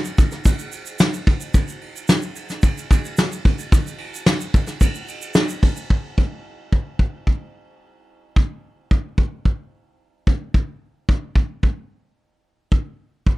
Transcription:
0.05 shaker
0.18 kick, ride, shaker
0.32 snare, ride, shaker
0.45 kick, ride, shaker
0.59 ride, shaker
0.72 ride, shaker
0.86 ride, shaker
0.99 snare, ride, shaker
1.13 ride, shaker
1.27 kick, ride
1.40 ride, shaker
1.54 kick, ride, shaker
1.68 shaker
1.81 ride
1.95 ride, shaker
2.08 snare, ride, shaker
2.22 shaker
2.36 ride, shaker
2.49 snare, ride, shaker
2.62 kick, ride, shaker
2.77 ride, shaker
2.91 kick, ride, shaker
3.05 ride, shaker
3.17 snare, ride, shaker
3.32 ride, shaker
3.45 kick, ride
3.58 ride, shaker
3.72 kick, ride, shaker
3.86 ride, shaker
3.98 ride
4.13 ride, shaker
4.26 snare, ride, shaker
4.40 ride, shaker
4.54 kick, ride, shaker
4.67 snare, ride, shaker
4.81 kick, ride, shaker
4.94 ride, shaker
5.08 ride, shaker
5.21 ride, shaker
5.34 snare, ride, shaker
5.49 ride, shaker
5.62 kick, open hi-hat, ride
5.75 ride, shaker
5.90 kick
6.18 kick
6.72 kick
6.99 kick
7.27 kick
8.36 kick
8.91 kick
9.18 kick
9.45 kick
10.27 kick
10.54 kick
11.09 kick
11.36 kick
11.63 kick
12.72 kick
13.27 kick

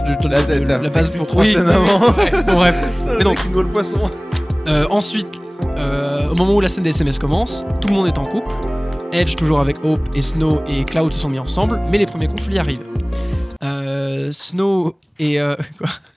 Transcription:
Already playing: A#1 A#2 A#3 C#4 F4 F5
0.00 closed hi-hat
0.20 kick
0.33 C5
0.37 C2 C#5, clap, closed hi-hat
0.75 closed hi-hat
0.95 C#2, kick
1.12 C5, closed hi-hat
1.33 kick
1.50 A1, closed hi-hat
1.70 A1, kick
1.87 C#5, clap, closed hi-hat
2.08 A#1, kick
2.25 E1 F5, closed hi-hat
2.59 F3 C4 F4 G4 A4, closed hi-hat
2.63 F1 G4 A4
2.68 F5
2.83 cross-stick
3.00 closed hi-hat
3.20 kick
3.37 G1, clap, closed hi-hat
3.75 closed hi-hat
3.95 A1, kick
4.12 closed hi-hat
4.33 kick, clap
4.50 E1, kick, closed hi-hat
4.71 E1
5.59 F1 F3 C4 E4 G4 A4, kick, closed hi-hat
5.63 G4 A4
5.68 E5
6.00 closed hi-hat
6.20 A1, kick
6.36 A1, finger snap, closed hi-hat
6.75 closed hi-hat
6.95 F1, kick
7.12 closed hi-hat
7.33 kick
7.49 G1 F3 C4 G4 A4, closed hi-hat
7.53 E5
7.70 G1, kick
7.87 E1 D5 E5 F5, finger snap, closed hi-hat
8.08 E1 C5 E5 G5, kick
8.25 A4 F5 A5, closed hi-hat
8.45 E1 G4 A5 C6
8.59 F3 C4 D#4 G4, closed hi-hat
8.63 F1 G4 A4
8.68 D#5
9.00 closed hi-hat
9.20 A1, kick
9.37 A1, finger snap, closed hi-hat
9.75 closed hi-hat
9.96 F1, kick
10.12 closed hi-hat
10.49 G1 F3 C4 G4 A4, kick, closed hi-hat
10.53 D#5
10.71 G1
10.87 F1, finger snap, closed hi-hat
11.08 F1
11.25 closed hi-hat
11.46 A1
11.59 A#1 A#2 A#3 C#4 F4, kick, closed hi-hat
11.64 F4 C#5
11.68 F5
12.00 closed hi-hat
12.20 C#2, kick
12.37 C#2, finger snap, closed hi-hat
12.75 closed hi-hat
12.95 A#1, kick
13.12 C#5, closed hi-hat
13.33 C5, kick
13.50 C2, closed hi-hat

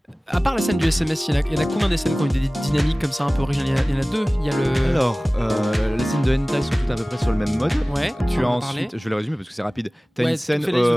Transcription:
0.33 F2 G4 D#5 F5 A#5, kick, closed hi-hat
0.58 G3 A#3 C4 D#4 F4 G4, closed hi-hat, open hi-hat
0.71 F2, closed hi-hat
0.82 kick, snare, clap, closed hi-hat
0.96 F2, snare
1.07 F4, closed hi-hat, open hi-hat
1.21 closed hi-hat
1.32 kick, closed hi-hat
1.45 F4
1.56 F1 G3 A#3 C4 D#4 F4, closed hi-hat, open hi-hat
1.63 closed hi-hat
1.70 snare, open hi-hat
1.80 D#4, kick, snare, clap, closed hi-hat
2.05 A#2 G3 A#3 C4 D#4 F4, closed hi-hat, open hi-hat
2.19 snare, closed hi-hat
2.30 C2 A#4 D5 C6, kick, closed hi-hat
2.44 closed hi-hat
2.54 G3 A#3 C4 D4 F4, closed hi-hat, open hi-hat
2.68 C2, snare, closed hi-hat
2.79 E4, kick, snare, clap, closed hi-hat
2.93 C2
3.04 closed hi-hat, open hi-hat
3.17 snare, closed hi-hat
3.28 G1 G3 A#3 C4 D4 F4, kick, closed hi-hat, open hi-hat
3.53 C2, closed hi-hat, open hi-hat
3.60 closed hi-hat
3.66 closed hi-hat
3.77 D4, kick, snare, clap, closed hi-hat
4.02 A#1, closed hi-hat, open hi-hat
4.16 closed hi-hat
4.27 A#1 G#4 D#5 G#5, kick, closed hi-hat
4.51 G#3 A#3 C4 D#4 F4 G#4, closed hi-hat, open hi-hat
4.65 A#1, closed hi-hat
4.76 kick, snare, clap, closed hi-hat
4.89 A#1, snare
5.00 G4, closed hi-hat, open hi-hat
5.14 closed hi-hat
5.25 kick, closed hi-hat
5.39 G4
5.50 A#2 G#3 A#3 C4 D#4 F4, closed hi-hat, open hi-hat
5.57 closed hi-hat
5.62 snare, open hi-hat
5.74 F4, kick, snare, clap, closed hi-hat
5.99 D#2 G#3 A#3 C#4 D#4 F4 G#4 F5 C#6, closed hi-hat, open hi-hat
6.12 snare, closed hi-hat
6.24 D#2, kick, closed hi-hat
6.37 closed hi-hat
6.48 G#3 A#3 C#4 D#4 F4, closed hi-hat, open hi-hat
6.61 D#2, snare, closed hi-hat
6.72 F4, kick, snare, clap, closed hi-hat
6.86 D#2
6.96 closed hi-hat, open hi-hat
7.11 snare, closed hi-hat
7.21 A#1 G#3 A#3 C#4 D#4 F4, kick, closed hi-hat, open hi-hat
7.46 D#2, closed hi-hat, open hi-hat
7.53 closed hi-hat
7.60 closed hi-hat
7.70 C#4, kick, snare, clap, closed hi-hat
7.96 C#2, closed hi-hat, open hi-hat
8.09 closed hi-hat
8.20 F2 F3 G#3 C4 F4 G#4 C5 F5 C6, kick

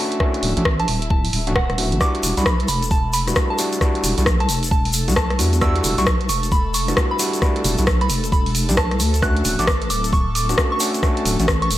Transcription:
Already playing: A3 C#4 D4 E4 F#4 E5 A5
0.12 closed hi-hat
0.20 A3 C#4 D4 F#4, kick, cross-stick
0.34 closed hi-hat
0.43 D1, open hi-hat
0.57 A1 A3 C#4 D4 F#4, closed hi-hat
0.65 kick, cross-stick
0.80 A5, cross-stick, closed hi-hat
0.88 D1, open hi-hat
1.02 closed hi-hat
1.10 A5, kick
1.25 open hi-hat
1.33 D1, open hi-hat
1.47 A3 C#4 D4 F#4, closed hi-hat
1.56 F#5, kick, cross-stick
1.70 D1, cross-stick, closed hi-hat
1.78 A3 C#4 D4 F#4, open hi-hat
1.92 A1, closed hi-hat
2.01 G3 A3 D4 E4 F#4 A4 D6, kick, cross-stick, shaker
2.15 closed hi-hat
2.23 E1, open hi-hat, shaker
2.37 B1 G3 D4 E4 F#4 B5, closed hi-hat, shaker
2.46 kick, cross-stick, shaker
2.60 closed hi-hat
2.68 E1 B5, open hi-hat, shaker
2.82 closed hi-hat, shaker
2.91 A5, kick, shaker
3.13 B5, open hi-hat, shaker
3.28 G3 D4 E4 F#4, cross-stick, closed hi-hat, shaker
3.35 kick, cross-stick, shaker
3.50 A5
3.58 G3 D4 E4 F#4, open hi-hat, shaker
3.73 closed hi-hat, shaker
3.81 G3 D4 E4 F#4, kick, cross-stick, shaker
3.95 closed hi-hat
4.04 E1, open hi-hat, shaker
4.18 B1 G3 D4 E4 F#4, closed hi-hat, shaker
4.26 kick, cross-stick, shaker
4.40 A5, cross-stick, closed hi-hat
4.49 E1, open hi-hat, shaker
4.63 closed hi-hat, shaker
4.71 A5, kick
4.85 open hi-hat
4.93 open hi-hat, shaker
5.08 B1 G3 D4 E4 F#4, closed hi-hat, shaker
5.16 A5, kick, cross-stick
5.30 cross-stick, closed hi-hat
5.39 E2 G3 D4 E4 F#4, open hi-hat, shaker
5.53 closed hi-hat, shaker
5.61 G3 D4 E4 F#4 E6, kick, cross-stick, shaker
5.76 closed hi-hat
5.84 E1, open hi-hat, shaker
5.98 B1 G3 D4 E4 F#4 C#6, closed hi-hat, shaker
6.06 kick, cross-stick, shaker
6.21 closed hi-hat
6.29 E1 C#6, open hi-hat, shaker
6.43 closed hi-hat, shaker
6.52 B5, kick, shaker
6.74 C#6, open hi-hat, shaker
6.88 G3 D4 E4 F#4, cross-stick, closed hi-hat, shaker
6.97 kick, cross-stick, shaker
7.11 B5
7.19 G3 D4 E4 F#4, open hi-hat, shaker
7.33 closed hi-hat, shaker
7.42 G3 D4 E4 F#4, kick, cross-stick, shaker
7.56 closed hi-hat
7.64 E1, open hi-hat, shaker
7.78 B1 G3 D4 E4 F#4, closed hi-hat, shaker
7.87 kick, cross-stick, shaker
8.01 B5, cross-stick, closed hi-hat
8.09 E1, open hi-hat, shaker
8.24 closed hi-hat, shaker
8.32 B5, kick, shaker
8.46 open hi-hat
8.55 open hi-hat, shaker
8.69 B1 G3 D4 E4 G4, closed hi-hat, shaker
8.77 A5, kick, cross-stick
8.91 cross-stick, closed hi-hat
9.00 D2, open hi-hat, shaker
9.14 closed hi-hat, shaker
9.22 A3 C#4 D4 F#4 F#6, kick, cross-stick, shaker
9.37 closed hi-hat
9.45 D1, open hi-hat, shaker
9.59 A1 A3 C#4 D4 F#4 D6, closed hi-hat, shaker
9.67 kick, cross-stick, shaker
9.82 closed hi-hat
9.90 D1 D6, open hi-hat, shaker
10.04 closed hi-hat, shaker
10.13 C#6, kick, shaker
10.35 D6, open hi-hat, shaker
10.49 A3 C#4 D4 F#4, cross-stick, closed hi-hat, shaker
10.58 kick, cross-stick, shaker
10.72 C#6
10.80 A3 C#4 D4 F#4, open hi-hat, shaker
10.94 closed hi-hat, shaker
11.03 A3 C#4 D4 F#4, kick, cross-stick, shaker
11.17 closed hi-hat
11.25 D1, open hi-hat, shaker
11.39 A1 A3 C#4 D4 F#4, closed hi-hat, shaker
11.48 kick, cross-stick, shaker
11.62 C#6, cross-stick, closed hi-hat
11.71 D1, open hi-hat, shaker

